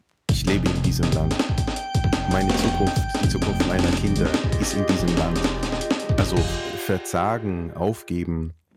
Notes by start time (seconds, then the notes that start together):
0.29 F1 G5 G6, kick, closed hi-hat
0.47 snare, closed hi-hat
0.66 snare, closed hi-hat
0.75 closed hi-hat
0.84 kick, closed hi-hat
1.03 snare, closed hi-hat
1.12 kick, closed hi-hat
1.21 G#1
1.31 snare, closed hi-hat
1.39 snare, closed hi-hat
1.49 kick
1.58 kick, closed hi-hat
1.67 snare
1.76 closed hi-hat
1.95 kick, closed hi-hat
2.04 F1, kick
2.13 snare, closed hi-hat
2.31 snare, closed hi-hat
2.41 closed hi-hat
2.49 snare, closed hi-hat
2.54 snare, closed hi-hat
2.59 snare, closed hi-hat
2.64 snare, closed hi-hat
2.68 snare, closed hi-hat
2.87 snare, closed hi-hat
2.96 kick, closed hi-hat
3.14 snare, closed hi-hat
3.23 F1 F4 G4 G#4 D#5, kick, closed hi-hat
3.42 snare, closed hi-hat
3.60 snare, closed hi-hat
3.70 closed hi-hat
3.79 snare, closed hi-hat
3.84 snare, closed hi-hat
3.88 snare, closed hi-hat
3.93 snare, closed hi-hat
3.97 closed hi-hat
4.07 closed hi-hat
4.16 G#1, closed hi-hat
4.25 snare
4.34 snare, closed hi-hat
4.44 kick
4.52 kick, closed hi-hat
4.62 snare
4.71 closed hi-hat
4.89 snare, closed hi-hat
4.99 F1
5.08 snare, closed hi-hat
5.17 snare, closed hi-hat
5.36 snare, closed hi-hat
5.44 snare, closed hi-hat
5.63 D#1, snare, closed hi-hat
5.72 snare
5.81 closed hi-hat
5.91 snare
6.00 closed hi-hat
6.09 kick
6.18 F1, kick, snare
6.36 F1, kick, crash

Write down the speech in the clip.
Ich lebe in diesem Land. Meine Zukunft, die Zukunft meiner Kinder ist in diesem Land. Also verzagen, aufgeben,